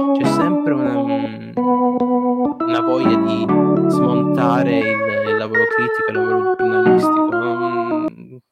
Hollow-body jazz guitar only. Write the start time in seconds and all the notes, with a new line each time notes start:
0.24 C#3 G#3 B3 E4
3.05 A2 G3 C#4 E4
3.48 D3 F#3 A3
6.86 B2 F#3 A#3 D#4